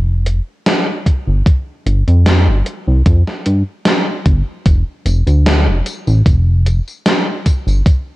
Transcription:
Already playing: F1
0.26 closed hi-hat
0.66 snare, closed hi-hat
1.06 kick, closed hi-hat
1.27 G1
1.46 kick, closed hi-hat
1.86 G1, closed hi-hat
2.08 F2, closed hi-hat
2.26 snare, closed hi-hat
2.47 G1
2.66 closed hi-hat
2.87 C2
3.06 F2, kick, closed hi-hat
3.27 snare
3.46 G2, closed hi-hat
3.85 snare, closed hi-hat
4.26 G1, kick, closed hi-hat
4.66 F1, kick, closed hi-hat, tambourine
5.06 F1, closed hi-hat, tambourine
5.27 D2, closed hi-hat, tambourine
5.46 snare, closed hi-hat, tambourine
5.67 F1
5.86 closed hi-hat, tambourine
6.07 A1, tambourine
6.26 F1, kick, closed hi-hat, tambourine
6.66 closed hi-hat, tambourine
6.87 tambourine
7.06 snare, closed hi-hat, tambourine
7.46 kick, closed hi-hat, tambourine
7.67 G1, tambourine
7.86 kick, closed hi-hat, tambourine

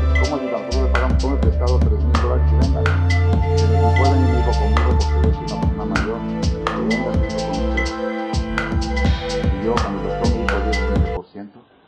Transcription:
Already playing: D2 C3 C4 B4 D5 E5
0.15 claves
0.24 shaker
0.70 C2, shaker
0.95 finger snap, claves
1.10 kick
1.20 shaker
1.43 D2 D3, kick
1.62 D4
1.67 shaker
1.81 kick
2.03 A4
2.14 finger snap, kick, shaker
2.62 kick, shaker
2.76 F2
2.86 F5, finger snap
3.09 A5, claves, shaker
3.33 kick
3.58 shaker
3.96 claves
4.04 shaker
4.29 C2
4.52 shaker
4.68 D2
4.77 finger snap, claves
4.91 kick
5.00 shaker
5.24 A1 A3, kick
5.46 B4, shaker
5.63 E4, kick
5.95 A1, finger snap, kick, shaker
6.43 kick, shaker
6.64 C5 G5, finger snap
6.91 claves, shaker
7.14 A1, kick
7.30 shaker
7.38 shaker
7.53 B1, shaker
7.77 claves
7.86 shaker
8.33 kick, shaker
8.48 G1
8.58 finger snap, claves
8.72 kick
8.81 C2, shaker
8.97 claves, shaker
9.05 G1 G3 B4, kick, crash
9.29 shaker
9.44 D4, kick
9.51 F5
9.71 A4
9.76 finger snap, kick, shaker
10.24 kick, shaker
10.39 B1
10.49 finger snap
10.73 claves, shaker
10.96 kick

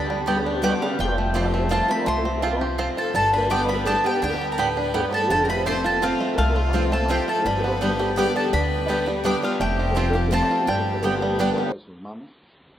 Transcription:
Already playing: D2 D3 D4 B5
0.10 G3
0.26 D3 G3 B3 G4 D5 G5
0.46 D4
0.62 D3 G3 B3 G4 D5 G5 D6
0.82 G3 F5
0.99 F1 F2 F4 G5
1.18 A3
1.34 F3 A3 C4 F4 G4 C5 A5
1.54 A3
1.69 F3 A3 C4 F4 C5 A5
1.88 A3 C4 F4 B5
2.06 C2 C3 A3 C6
2.25 C4
2.42 E2 C4 F4 C5 A5
2.61 G4
2.78 F2 C4 F4 C5 A5
2.97 F4 A4 A5
3.14 G1 G2 G3 A4 A5
3.33 D4 B4 B5
3.50 D3 G3 B3 G4 D5 G5 D6
3.69 G3 B4 B5
3.85 D3 G3 B3 D4 G4 A4 D5 G5 A5
4.04 B3 G4 G5
4.22 D2 D3 D4 G4 G5
4.41 G3
4.52 A#4 A#5
4.58 A2 B3 G4 B4 D5 G5 B5
4.77 D4
4.94 G2 B3 G4 D5 G5
5.13 G3 A4 A5
5.30 F1 F2 F4 A4 A5
5.44 A#4 A#5
5.49 A3 B4 B5
5.66 F3 A3 C4 F4 G4 C5 A5 C6
5.84 C4 F4 A4 A5
6.02 F3 A3 C4 F4 C5 F5 A5
6.20 A3
6.38 C2 C3 A3 F4 F5
6.56 F4
6.73 F3 A3 C4 F4 C5 A5
6.92 A3 C4 F4 A4 A5
7.08 F3 A3 C4 F4 G4 C5 G5 A5
7.28 C4 A4 A5
7.45 G1 G2 G3 B4 B5
7.64 B3
7.81 D3 G3 B3 D4 G4 D5 G5
7.99 B3 G4
8.16 D3 G3 B3 G4 D5 G5 D6
8.36 D4 A4 A5
8.53 D2 D3 D4 B4 B5
8.88 D3 G3 B3 G4 D5 G5
9.06 G3 B3 G4
9.24 D3 G3 B3 D4 G4 D5 G5 D6
9.42 G3 B3 F4 G4 F5
9.60 F1 F2 A3 G4 G5
9.79 C4
9.95 F3 A3 C4 F4 C5 A5
10.13 C4 F4 G4
10.31 F3 A3 C4 F4 A4 C5 A5
10.51 F4
10.67 G1 G2 G3 G4 G5
11.03 D3 G3 B3 G4 D5 G5
11.22 G3
11.39 D3 G3 B3 D4 G4 D5 G5
11.58 B3

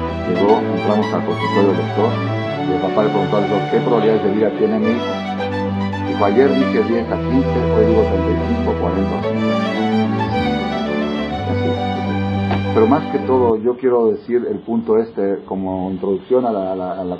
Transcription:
Already playing: E2
0.09 G3 E4 G4 E5
0.35 A2 G3 C#4 E4 A4 E5
0.49 F#5
0.62 A3 E4 G4 C#5
0.77 G5
0.89 G3 C#4 E4 A4 A5
1.03 B5
1.16 A3 E4 G4 C#5
1.31 C#6
1.44 G3 C#4 E4 A4 B5
1.58 A5
1.71 A3 E4 G4 C#5 G5
1.86 F#5
1.99 G3 C#4 E4 A4 E5
2.13 D5
2.26 A3 E4 G4 C#5 E5
2.54 D3 F#3 D4 A4 F#5
2.84 A3 F#4 D5
3.12 F#3 D4 A4
3.40 A3 F#4 D5
3.68 F#3 D4 A4
3.97 A3 F#4 D5
4.25 F#3 D4 A4
4.53 A3 F#4 D5
4.82 G2 B3 D4 B4 D5
4.97 E5
5.10 G3 B3 G4 D5
5.25 F#5
5.38 B3 D4 B4 G5
5.52 A5
5.67 G3 B3 G4 D5
5.81 B5
5.93 B3 D4 B4 A5
6.07 G5
6.22 G3 B3 G4 D5
6.35 F#5
6.48 B3 D4 B4 E5
6.63 D5
6.76 G3 B3 G4 D5
6.91 C5
7.04 E2 E3 E4 B4
7.32 G3 B3 G4 E5
7.58 E3 E4 B4
7.86 G3 B3 G4 E5
8.13 E3 E4 B4
8.40 G3 B3 G4 E5
8.67 E3 E4 B4
8.95 G3 B3 G4 E5
9.22 A2 A3 E4 A4 C#5
9.36 D5
9.49 G3 C#4 G4 C#5
9.65 E5
9.77 A3 E4 A4 F#5
9.92 G5
10.04 G3 C#4 G4 C#5
10.20 A5
10.31 D2 B3 D4 B4 G5
10.46 F#5
10.59 G3 B3 G4 D5
10.74 E5
10.87 F#3 D4 A4 C5 D5
11.02 E5
11.15 A3 C4 F#4 D5
11.32 F#5
11.44 G2 B3 D4 B4 F#5
11.75 G3 B3 G4 D5
12.04 B3 D4 B4 G5
12.34 G3 B3 G4 D5
12.63 B3 D4 B4
12.92 G3 B3 G4 D5
13.21 B3 D4 B4

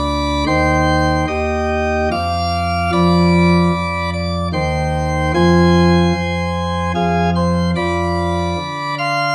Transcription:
Already playing: D2 D3 D5 B5 D6
0.47 D#2 D#3 C5 G5 C6
1.27 D#2 G4 D#5 G5
2.11 F2 F3 F5 D6 F6
2.92 F2 F3 D5 B5 D6
3.73 F2
4.13 D5 D6
4.53 D#2 D#3 C5 G5 C6
5.34 F2 F3 C5 G#5 C6
6.15 F2
6.95 F2 F3 G#4 F5 G#5
7.36 C5 C6
7.76 F2 F3 D5 B5 D6
8.58 D3
8.98 F5 C6 F6

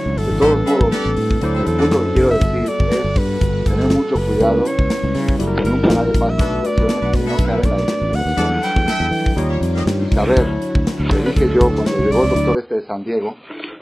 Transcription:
Already playing: D3 F#3 D4 E4 F#4 C#5 E5
0.06 C#2
0.17 G1 A4, open hi-hat
0.31 G#1
0.41 A1 G3 A3 C4 D4 E4 G4 B4 C5, closed hi-hat
0.66 C4 B4 E5, closed hi-hat
0.81 A1, kick
0.92 B3 G4 D5, snare, closed hi-hat
1.06 A1
1.17 A2, open hi-hat
1.31 kick
1.41 D2 D3 F#3 A3 C4 D4 E4 F#4 C5 D5, closed hi-hat
1.55 C4 A4 E5
1.67 E2 A4, closed hi-hat
1.79 A3 F#4 D5, snare
1.91 F#2, snare, closed hi-hat
2.16 F#1, kick, open hi-hat
2.31 E5
2.40 G1 G3 B3 F#4 A4 B4, kick, closed hi-hat
2.66 D5, closed hi-hat
2.80 G1, kick
2.92 snare, closed hi-hat
3.04 G1
3.16 G2 B4, kick, open hi-hat
3.41 G1, kick, closed hi-hat
3.66 G1 A4, kick, closed hi-hat
3.80 snare
3.90 snare, closed hi-hat
4.15 F#1 B4, open hi-hat
4.40 C#2 C#3 G3 B3 C#4 E4 B4, closed hi-hat
4.65 C#5, closed hi-hat
4.79 C#2, kick
4.90 snare, closed hi-hat
5.03 C#2
5.15 C#3, snare, open hi-hat
5.29 kick
5.38 F#1 G3 E4 F#4 A4 A#4, closed hi-hat
5.47 A#4
5.64 G1 A#4, closed hi-hat
5.90 A#1, snare, closed hi-hat
6.14 A#1, kick, closed hi-hat
6.30 E5
6.38 B1 F#3 A3 B3 D4 F#4 A4 B4, kick, closed hi-hat
6.65 D5, closed hi-hat
6.78 B1 F#3 D4 B4, kick
6.88 B3 A4 D5, snare, closed hi-hat
7.02 B1 D4 B4 F#5
7.13 B2 B4, kick, snare, open hi-hat
7.26 B3 A4 E5
7.39 B1, kick, closed hi-hat
7.63 B1 D5, kick, closed hi-hat
7.77 snare
7.88 snare, closed hi-hat
8.01 A1
8.13 D2 F#5, open hi-hat
8.26 D#2
8.36 E2 E3 F#3 G3 B3 D4 E4 A4 D5 G5, closed hi-hat
8.62 D4 B4 F#5 G5, closed hi-hat
8.76 E2, kick
8.87 B3 A4 E5, snare, closed hi-hat
9.00 E2
9.11 E3, open hi-hat
9.26 kick
9.36 D#2 D#3 G3 A#3 C#4 D#4 F4 G4 C#5 D#5, closed hi-hat
9.49 A#3 G4 C#5
9.61 F2, closed hi-hat
9.75 A#3 G4 D#5, snare
9.86 G2, snare, closed hi-hat
10.12 C#2, kick, open hi-hat
10.36 D2 D3 F#3 D4 E4 F#4 C#5, kick, closed hi-hat
10.62 closed hi-hat
10.75 D2, kick
10.87 snare, closed hi-hat
11.00 D2
11.11 D3 A4, kick, snare, open hi-hat
11.26 B4
11.36 D2 A4, kick, closed hi-hat
11.61 D2, kick, closed hi-hat
11.75 snare
11.86 C#5, snare, closed hi-hat
11.99 C#2
12.10 C2 D5, open hi-hat
12.23 C#2
12.34 D2 F#3 D4 E4 D5, closed hi-hat

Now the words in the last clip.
De todos modos, el punto que quiero decir es tener mucho cuidado que nunca nadie pase situaciones de no caer en la desesperación y saber, le dije yo cuando llegó el doctor este de San Diego,